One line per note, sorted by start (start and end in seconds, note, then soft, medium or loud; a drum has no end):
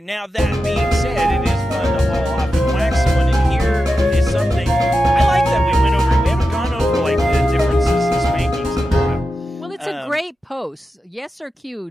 0.38 0.84 F1 medium
0.38 0.90 F2 medium
0.38 0.48 F3 soft
0.38 0.48 G#3 medium
0.38 0.48 C4 medium
0.38 0.76 F4 medium
0.38 0.76 G#4 medium
0.38 1.48 G#4 medium
0.38 0.44 C5 medium
0.38 0.77 C5 medium
0.38 0.77 F5 medium
0.38 kick medium
0.38 closed hi-hat medium
0.52 0.61 F3 medium
0.52 0.62 G#3 medium
0.52 0.62 C4 medium
0.52 cross-stick medium
0.64 1.14 F3 soft
0.64 1.14 G#3 soft
0.64 1.14 C4 medium
0.64 0.76 D#5 medium
0.64 closed hi-hat soft
0.76 0.87 F4 medium
0.76 0.87 G#4 medium
0.76 0.87 C5 medium
0.76 1.15 F5 medium
0.76 0.88 F5 medium
0.76 kick medium
0.76 cross-stick medium
0.76 closed hi-hat soft
0.91 1.38 F1 medium
0.91 1.42 C3 medium
0.91 1.04 F4 soft
0.91 1.05 G#4 soft
0.91 1.05 C5 soft
0.91 1.05 F5 soft
0.91 kick medium
0.91 cross-stick medium
0.91 closed hi-hat medium
1.07 1.16 G#4 soft
1.07 1.17 C5 soft
1.07 1.17 F5 soft
1.16 1.27 F3 medium
1.16 1.28 G#3 medium
1.16 1.28 C4 medium
1.16 1.30 F4 medium
1.16 1.30 G#4 medium
1.16 1.30 C5 medium
1.16 1.29 F5 medium
1.16 1.31 G#5 medium
1.16 cross-stick medium
1.16 closed hi-hat soft
1.30 1.81 F3 soft
1.30 1.81 A#3 medium
1.30 1.81 C#4 medium
1.30 1.44 C5 medium
1.30 1.44 F5 soft
1.30 1.44 G5 medium
1.30 kick medium
1.45 1.91 G1 loud
1.45 1.97 G2 medium
1.45 1.70 G4 medium
1.45 1.70 A#4 medium
1.45 2.52 A#4 medium
1.45 1.71 C#5 medium
1.45 1.71 F5 medium
1.45 kick medium
1.45 cross-stick medium
1.45 closed hi-hat medium
1.59 closed hi-hat soft
1.70 1.83 G4 medium
1.70 1.83 A#4 soft
1.70 1.83 C#5 medium
1.70 1.86 D#5 medium
1.70 1.84 F5 medium
1.70 cross-stick medium
1.70 closed hi-hat soft
1.83 2.21 F3 medium
1.83 2.21 A#3 medium
1.83 2.22 C#4 medium
1.83 1.94 G4 medium
1.83 1.94 A#4 medium
1.83 2.25 C#5 medium
1.83 1.94 C#5 medium
1.83 1.95 F5 medium
1.83 kick medium
1.83 cross-stick medium
1.98 2.11 G1 medium
1.98 2.50 G2 soft
1.98 kick medium
1.98 closed hi-hat medium
2.13 2.48 C#2 medium
2.13 2.24 A#4 soft
2.13 2.25 C#5 soft
2.13 2.25 F5 soft
2.13 cross-stick medium
2.25 2.50 F3 medium
2.25 2.50 A#3 medium
2.25 2.50 C#4 medium
2.25 2.38 G4 medium
2.25 2.38 A#4 medium
2.25 2.37 C#5 medium
2.25 2.36 F5 medium
2.25 closed hi-hat medium
2.37 2.52 A#4 soft
2.37 2.51 C#5 soft
2.37 2.51 F5 soft
2.37 kick medium
2.37 cross-stick medium
2.52 2.98 C2 medium
2.52 3.04 C3 medium
2.52 2.62 G3 medium
2.52 2.62 C4 soft
2.52 2.90 E4 medium
2.52 2.62 E4 medium
2.52 2.91 G4 medium
2.52 3.61 C5 loud
2.52 2.91 C5 medium
2.52 2.78 C5 medium
2.52 2.91 E5 medium
2.52 kick medium
2.52 closed hi-hat medium
2.67 2.76 G3 medium
2.67 2.76 C4 medium
2.67 2.77 E4 medium
2.67 cross-stick medium
2.79 3.29 G3 medium
2.79 3.29 C4 medium
2.79 2.91 E5 medium
2.79 closed hi-hat soft
2.91 3.01 E4 medium
2.91 3.01 G4 medium
2.91 3.01 C5 medium
2.91 3.02 E5 medium
2.91 3.29 F5 medium
2.91 kick medium
2.91 cross-stick medium
3.06 3.52 C2 medium
3.06 3.57 G2 soft
3.06 3.18 E4 soft
3.06 3.19 G4 medium
3.06 3.19 C5 soft
3.06 3.19 E5 medium
3.06 kick medium
3.06 cross-stick medium
3.06 closed hi-hat medium
3.21 3.32 G4 soft
3.21 3.33 C5 soft
3.21 3.33 E5 soft
3.21 closed hi-hat soft
3.32 3.55 G3 medium
3.32 3.56 C4 medium
3.32 3.45 E4 medium
3.32 3.56 E4 medium
3.32 3.45 G4 medium
3.32 3.45 C5 medium
3.32 3.44 E5 medium
3.32 3.47 G#5 medium
3.32 cross-stick medium
3.32 closed hi-hat soft
3.44 3.59 G4 soft
3.44 3.58 C5 soft
3.44 3.58 E5 medium
3.44 3.63 G5 medium
3.44 kick medium
3.44 closed hi-hat soft
3.59 4.05 C#2 loud
3.59 4.11 C#3 medium
3.59 3.96 G#3 soft
3.59 3.85 F4 medium
3.59 3.96 F4 medium
3.59 3.85 C5 medium
3.59 4.39 C#5 medium
3.59 3.86 C#5 medium
3.59 3.86 F5 medium
3.59 kick medium
3.59 cross-stick medium
3.59 closed hi-hat medium
3.74 closed hi-hat soft
3.86 3.97 F4 medium
3.86 3.97 C5 medium
3.86 3.98 C#5 medium
3.86 3.98 D#5 medium
3.86 3.98 F5 soft
3.86 cross-stick medium
3.86 closed hi-hat soft
3.97 4.34 G#3 medium
3.97 4.08 F4 medium
3.97 4.35 F4 medium
3.97 4.08 C5 medium
3.97 4.08 C#5 medium
3.97 4.42 C#5 loud
3.97 4.08 F5 medium
3.97 kick medium
3.97 cross-stick medium
3.97 closed hi-hat soft
4.12 4.24 C#2 medium
4.12 4.64 G#2 medium
4.12 kick medium
4.12 closed hi-hat medium
4.26 4.61 G#1 medium
4.26 4.39 C5 soft
4.26 4.39 C#5 soft
4.26 4.39 F5 soft
4.26 cross-stick medium
4.26 closed hi-hat soft
4.38 4.56 G#3 soft
4.38 4.57 C4 medium
4.38 4.56 F4 medium
4.38 4.52 F4 medium
4.38 4.52 C5 medium
4.38 4.52 C#5 medium
4.38 4.52 D#5 medium
4.38 4.50 F5 medium
4.38 closed hi-hat soft
4.50 4.65 C5 soft
4.50 4.65 C#5 soft
4.50 4.64 F5 medium
4.50 4.59 F5 medium
4.50 kick medium
4.50 cross-stick medium
4.50 closed hi-hat soft
4.65 5.12 A#1 medium
4.65 5.17 A#2 medium
4.65 4.75 F3 medium
4.65 4.76 C#4 medium
4.65 5.03 F4 medium
4.65 4.76 F4 medium
4.65 5.03 A#4 medium
4.65 5.73 C#5 loud
4.65 5.03 C#5 medium
4.65 5.03 F5 medium
4.65 4.95 F5 loud
4.65 kick medium
4.65 closed hi-hat medium
4.80 4.90 F3 medium
4.80 4.90 C#4 medium
4.80 4.90 F4 medium
4.80 cross-stick medium
4.92 5.18 F3 soft
4.92 5.27 C#4 medium
4.92 5.27 F4 medium
4.92 5.48 G#5 loud
4.92 closed hi-hat soft
5.04 5.14 F4 medium
5.04 5.14 A#4 medium
5.04 5.14 C#5 medium
5.04 5.14 F5 medium
5.04 kick medium
5.04 cross-stick medium
5.04 closed hi-hat soft
5.19 5.65 A#1 medium
5.19 5.44 F3 medium
5.19 5.32 F4 soft
5.19 5.32 A#4 soft
5.19 5.32 C#5 medium
5.19 5.32 F5 soft
5.19 kick medium
5.19 cross-stick medium
5.19 closed hi-hat medium
5.33 5.44 A#4 soft
5.33 5.44 C#5 soft
5.33 5.45 F5 soft
5.44 5.61 F3 medium
5.44 5.62 C#4 medium
5.44 5.58 F4 medium
5.44 5.62 F4 medium
5.44 5.58 A#4 medium
5.44 5.57 C#5 medium
5.44 5.56 F5 medium
5.44 6.53 A#5 loud
5.44 cross-stick medium
5.44 closed hi-hat medium
5.57 5.72 A#4 soft
5.57 5.71 C#5 soft
5.57 5.71 F5 medium
5.57 kick medium
5.72 6.18 C2 loud
5.72 6.23 C3 medium
5.72 5.98 G3 soft
5.72 5.98 A#3 medium
5.72 5.97 E4 medium
5.72 5.98 E4 medium
5.72 6.27 A#4 loud
5.72 5.98 A#4 medium
5.72 5.98 C5 medium
5.72 5.98 E5 medium
5.72 kick medium
5.72 cross-stick medium
5.72 closed hi-hat medium
5.87 closed hi-hat soft
5.98 6.09 E4 medium
5.98 6.10 A#4 medium
5.98 6.10 C5 medium
5.98 6.10 E5 medium
5.98 cross-stick medium
5.98 closed hi-hat soft
6.10 6.47 G3 medium
6.10 6.47 A#3 medium
6.10 6.20 E4 medium
6.10 6.48 E4 medium
6.10 6.21 A#4 medium
6.10 6.21 C5 medium
6.10 6.21 E5 medium
6.10 kick medium
6.10 cross-stick medium
6.26 6.37 C2 medium
6.26 6.76 G2 soft
6.26 6.80 G4 medium
6.26 kick medium
6.26 closed hi-hat medium
6.39 6.74 E2 medium
6.39 6.51 A#4 soft
6.39 6.51 C5 soft
6.39 6.52 E5 soft
6.39 cross-stick medium
6.51 6.77 G3 medium
6.51 6.77 A#3 medium
6.51 6.64 E4 medium
6.51 6.77 E4 medium
6.51 6.64 A#4 medium
6.51 6.63 C5 medium
6.51 6.62 E5 medium
6.51 closed hi-hat soft
6.63 6.78 A#4 soft
6.63 6.77 C5 soft
6.63 6.77 E5 soft
6.63 kick medium
6.63 cross-stick medium
6.78 7.25 F2 medium
6.78 7.30 F3 medium
6.78 6.87 C4 medium
6.78 7.16 D#4 medium
6.78 6.87 D#4 soft
6.78 7.17 G#4 medium
6.78 8.38 G#4 loud
6.78 6.87 G#4 medium
6.78 7.17 C5 medium
6.78 7.07 C5 medium
6.78 7.18 F5 medium
6.78 kick medium
6.78 closed hi-hat medium
6.93 7.02 C4 medium
6.93 7.02 D#4 medium
6.93 7.02 G#4 medium
6.93 cross-stick medium
7.05 7.54 C4 medium
7.05 7.55 D#4 medium
7.05 7.55 G#4 medium
7.05 7.18 D#5 loud
7.05 closed hi-hat soft
7.18 7.27 D#4 medium
7.18 7.27 G#4 medium
7.18 7.28 C5 medium
7.18 7.61 F5 loud
7.18 7.28 F5 medium
7.18 kick medium
7.18 cross-stick medium
7.32 7.78 C2 medium
7.32 7.83 C3 medium
7.32 7.44 D#4 soft
7.32 7.45 G#4 soft
7.32 7.45 C5 soft
7.32 7.44 F5 medium
7.32 kick medium
7.32 cross-stick medium
7.32 closed hi-hat medium
7.45 7.57 G#4 soft
7.45 7.57 C5 soft
7.45 7.58 F5 soft
7.45 closed hi-hat soft
7.57 7.68 C4 medium
7.57 7.70 D#4 medium
7.57 7.68 D#4 medium
7.57 7.70 G#4 medium
7.57 7.68 G#4 medium
7.57 7.70 C5 medium
7.57 7.72 D#5 medium
7.57 7.69 F5 medium
7.57 cross-stick medium
7.57 closed hi-hat soft
7.70 7.81 C4 soft
7.70 7.81 D#4 soft
7.70 7.84 G#4 soft
7.70 7.82 G#4 medium
7.70 7.84 C5 soft
7.70 7.83 F5 soft
7.70 8.61 F5 medium
7.70 kick medium
7.70 closed hi-hat soft
7.85 8.08 F3 medium
7.85 8.37 F3 medium
7.85 8.22 C4 soft
7.85 8.10 D#4 medium
7.85 8.22 D#4 soft
7.85 8.10 G#4 medium
7.85 8.22 G#4 medium
7.85 8.11 C5 medium
7.85 8.11 F5 medium
7.85 kick medium
7.85 cross-stick medium
7.85 closed hi-hat medium
8.00 closed hi-hat soft
8.11 8.36 C2 medium
8.11 8.23 D#4 medium
8.11 8.24 G#4 medium
8.11 8.24 C5 medium
8.11 8.24 F5 medium
8.11 cross-stick medium
8.11 closed hi-hat soft
8.24 8.60 C4 medium
8.24 8.34 D#4 medium
8.24 8.61 D#4 medium
8.24 8.34 G#4 medium
8.24 8.61 G#4 medium
8.24 8.34 C5 medium
8.24 8.34 F5 medium
8.24 kick medium
8.24 cross-stick medium
8.24 closed hi-hat soft
8.38 8.63 D#2 medium
8.38 8.89 C3 medium
8.38 8.88 G#4 medium
8.38 kick medium
8.38 closed hi-hat medium
8.52 8.64 G#4 soft
8.52 8.64 C5 soft
8.52 8.64 F5 soft
8.52 cross-stick medium
8.52 closed hi-hat soft
8.64 8.89 F2 medium
8.64 8.82 C4 medium
8.64 8.82 D#4 medium
8.64 8.77 D#4 medium
8.64 8.77 G#4 medium
8.64 8.82 G#4 medium
8.64 8.76 C5 medium
8.64 8.75 F5 medium
8.64 closed hi-hat soft
8.76 8.90 G#4 soft
8.76 8.90 C5 soft
8.76 8.90 F5 soft
8.76 kick medium
8.76 cross-stick medium
8.76 closed hi-hat soft
8.91 9.16 F1 loud
8.91 9.69 F3 medium
8.91 9.69 C4 medium
8.91 9.13 D#4 medium
8.91 9.69 D#4 medium
8.91 9.16 G#4 medium
8.91 9.13 G#4 medium
8.91 9.69 G#4 medium
8.91 9.13 C5 medium
8.91 9.17 F5 medium
8.91 9.13 F5 medium
8.91 kick medium
8.91 crash medium